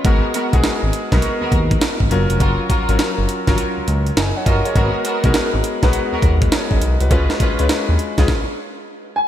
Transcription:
0.04 analog synth bass G#1, grand piano G#3 B3 F#4 A#4, string section B3 F#4 A#4, kick, closed hi-hat
0.34 string section B3 F#4 A#4, closed hi-hat
0.53 analog synth bass B1, grand piano G#3 B3 F#4 G#4, kick, closed hi-hat
0.64 snare, closed hi-hat
0.83 analog synth bass G#1
0.93 closed hi-hat
1.12 analog synth bass B1, grand piano G#3 B3 F#4 A#4, string section B3 F#4 A#4, kick, snare, closed hi-hat
1.22 closed hi-hat
1.41 analog synth bass D#2, string section B3 F#4 A#4
1.52 analog synth bass D#2, kick, closed hi-hat
1.71 kick, closed hi-hat
1.81 snare, closed hi-hat
2.00 analog synth bass G#1, kick
2.11 analog synth bass F#1, grand piano F#3 C#4 F4 A#4, closed hi-hat
2.30 analog synth bass F1, closed hi-hat
2.40 analog synth bass F#1, string section F4 F#4 A#4, kick, closed hi-hat
2.69 string section F4 F#4 A#4, kick, closed hi-hat
2.89 analog synth bass G#1, grand piano F#3 C#4 F4 A#4, closed hi-hat
2.99 snare, closed hi-hat
3.18 analog synth bass F#1
3.29 closed hi-hat
3.47 analog synth bass G#1, grand piano F#3 C#4 F4 A#4, string section F4 F#4 A#4, kick, snare, closed hi-hat
3.58 closed hi-hat
3.77 analog synth bass C#2
3.87 analog synth bass C#2, closed hi-hat
4.07 closed hi-hat
4.17 analog synth bass F#1, grand piano D#5 G#5, snare, closed hi-hat
4.36 grand piano C#5 F#5
4.46 analog synth bass G1, string section F4 F#4 A#4, grand piano A#4 D#5, kick, closed hi-hat
4.65 grand piano G#4 C#5, closed hi-hat
4.75 analog synth bass G#1, grand piano G#3 B3 F#4 A#4, string section B3 F#4 A#4, kick, closed hi-hat
5.05 string section B3 F#4 A#4, closed hi-hat
5.24 analog synth bass B1, grand piano G#3 B3 F#4 A#4, kick, closed hi-hat
5.34 snare, closed hi-hat
5.54 analog synth bass G#1
5.64 closed hi-hat
5.82 analog synth bass B1, grand piano G#3 B3 F#4 B4, string section B3 F#4 A#4, kick, snare, closed hi-hat
5.93 closed hi-hat
6.12 analog synth bass D#2, string section B3 F#4 A#4
6.22 analog synth bass D#2, kick, closed hi-hat
6.42 kick, closed hi-hat
6.52 grand piano G#4 C#5, snare, closed hi-hat
6.71 analog synth bass G#1, grand piano A#4 D#5, kick
6.82 analog synth bass B1, closed hi-hat
7.00 analog synth bass C2, grand piano F#4 B4, closed hi-hat
7.10 analog synth bass C#2, grand piano G#3 C#4 F4 B4, string section C#4 F4 B4, kick, closed hi-hat
7.30 snare
7.40 string section C#4 F4 B4, kick, closed hi-hat
7.59 analog synth bass C#2, grand piano G#3 C#4 F4 B4, closed hi-hat
7.69 snare, closed hi-hat
7.89 analog synth bass D#2
7.99 closed hi-hat
8.18 analog synth bass C#2, grand piano G#3 C#4 F4 G#4, string section C#4 F4 B4, kick, snare, closed hi-hat
8.28 kick, snare
9.16 grand piano G#5

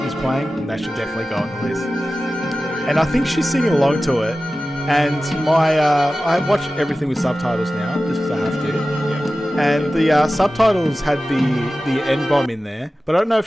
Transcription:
Already playing: upright bass C#3, saxophone section D#3 A3 C#4 F4, tine electric piano F3 A3 C#4 D#4 G#4
0.57 upright bass A2
0.83 saxophone section D3 A#4 C5 G5
1.37 upright bass A#2
1.61 tine electric piano F3 A#3 C4 D4 G4
2.43 upright bass C3
2.95 upright bass D3
3.22 upright bass E3
3.71 tine electric piano F#3 A#3 C#4 E4 A#4
3.99 saxophone section F#3 G#3 F#4
4.53 upright bass C#3
5.31 upright bass D#3
6.38 upright bass C#3
6.89 upright bass D#3
7.16 saxophone section D3 A3 C4 F5, upright bass F3
7.94 tine electric piano F3 A3 C4 D4 A4
8.46 upright bass D3
9.25 upright bass E3
9.52 tine electric piano F3 A3 C4 D4 A4
10.31 upright bass A#2, saxophone section F3 A#3 D4 G4
10.85 upright bass C3
11.39 upright bass D3
11.90 saxophone section E3 C4

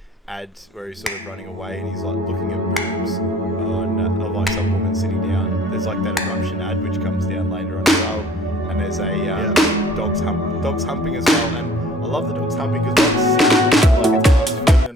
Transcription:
0.21 ambient pad F#2 F#3 A3 E4 G#4
1.06 finger snap
2.76 finger snap
3.61 ambient pad F#3 D4 C#5
4.47 finger snap
6.17 finger snap
6.81 ambient pad E2 E3 G#3 F#4 D5
7.87 finger snap, snare
9.57 finger snap, snare
10.42 ambient pad A2 B3 G#4 C#5
11.28 finger snap, snare
12.98 finger snap, snare, swell
13.40 snare
13.51 snare
13.73 snare
13.83 ambient pad F#2 F#3 A3 G#4 E5, supersaw synth A3 E4 F#4 C#5 F#5, synth pluck E5, kick, snare, closed hi-hat, riser
14.04 supersaw synth A3 E4 F#4 C#5 F#5, closed hi-hat
14.25 synth pluck C#5, kick, snare, closed hi-hat
14.47 closed hi-hat
14.68 synth pluck E5, kick, snare, closed hi-hat

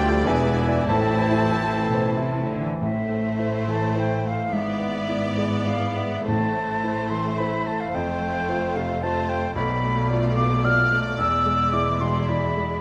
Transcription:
Already playing: grand piano D2 D4 C5 E5 G5, cello section D2, double bass section D2, tuba D2, trombone section F3 D4, french horn section G3, viola section A3 F4, clarinet D5, violin section D5 G5, flute G5
0.00 grand piano G4
0.07 grand piano F4 A4
0.25 double bass section E1, tuba E1, cello section E2, grand piano E2 G#4 E5 G#5, viola section E3 E4, trombone section E3 D4, french horn section G#3, clarinet B4, violin section G#5, flute G#5
0.47 grand piano B3
0.68 grand piano E4 D5
0.86 double bass section A1, tuba A1, cello section A2, grand piano A2 A5, trombone section E3 C4, french horn section A3, clarinet C5, violin section C5 A5, flute A5
0.90 grand piano A4 E5
1.10 grand piano A3
1.31 grand piano E4
1.52 cello section A2, grand piano C5
1.74 grand piano A4
1.86 cello section B2
1.95 grand piano C5
2.17 cello section C3, grand piano E4
2.39 grand piano A3
2.50 cello section D3
2.61 grand piano E3
2.81 double bass section A1, grand piano A2, cello section A2, timpani A2, viola section A3, violin section E4 C5, flute E5
3.09 grand piano A3
3.39 grand piano E4 C5
3.67 grand piano E3, flute A5
3.96 grand piano E4 C5, flute G5
4.25 grand piano A3, flute F5
4.53 double bass section G#1, grand piano G#2, cello section G#2, viola section B3, violin section E4 D5, flute E5
4.79 grand piano B3
5.08 grand piano E4 D5
5.37 grand piano G#3, flute D5
5.66 grand piano E4 D5, flute F5
5.97 grand piano B3, flute E5
6.26 double bass section A1, timpani A2, cello section A2, grand piano A2, viola section A3, violin section E4 C5, flute A5
6.56 grand piano A3
6.83 grand piano E4 C5
7.10 grand piano E3, flute C6
7.38 grand piano E4 C5, flute B5
7.67 grand piano A3, flute A5
7.80 flute F5
7.94 double bass section F1, grand piano F2, cello section F2, viola section A3, violin section F4 C5, flute G5
8.22 grand piano A3
8.49 grand piano F4 C5
8.76 grand piano C3, flute F5
9.02 viola section A3, violin section F4 C5, grand piano F4 C5, flute A5
9.29 grand piano A3, flute G5
9.56 grand piano B1, double bass section B1, cello section B2, viola section A3, violin section F4 D5, flute B5
9.83 grand piano A3
10.10 grand piano F4 D5
10.37 grand piano B2, flute D6
10.64 grand piano F4 D5, flute F6
10.91 grand piano A3
11.19 double bass section E1, grand piano E2, cello section E2, viola section G#3, violin section E4, flute E6
11.45 grand piano G#3
11.72 grand piano E4 D5, flute D6
12.01 grand piano B2, flute C6
12.29 grand piano E4 D5, flute B5
12.56 grand piano G#3

